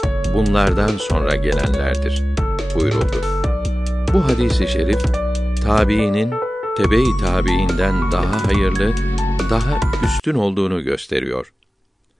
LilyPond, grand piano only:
\new Staff \with { instrumentName = "Grand piano" } { \time 4/4 \key fis \minor \tempo 4 = 141 cis''4. a'8. b'8 cis''8. b'8 | cis''4. a'8 cis''8. a'16 b'8 a'8 | d''4. a'8. b'8 cis''8. b'8 | d''4. b'8 d''8. a'16 b'8 a'8 |
cis'''4. a''8. b''8 cis'''8. b''8 | cis'''4. a''8 cis'''8. a''16 b''8 a''8 | }